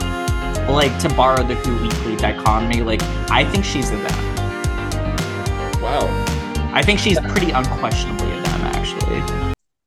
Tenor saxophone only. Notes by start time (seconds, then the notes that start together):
0.01 F4
0.56 D#4
0.83 F4
1.10 G4
1.37 G#4
3.01 F4
3.55 G4
4.37 F4
4.91 D#4
5.19 F4
5.46 G4
5.73 A#4
7.37 G4
7.92 F4
8.73 G4
9.00 G#4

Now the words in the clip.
like to borrow the Who Weekly dichotomy, like I think she's a them. Wow I think she's pretty unquestionably a them, actually.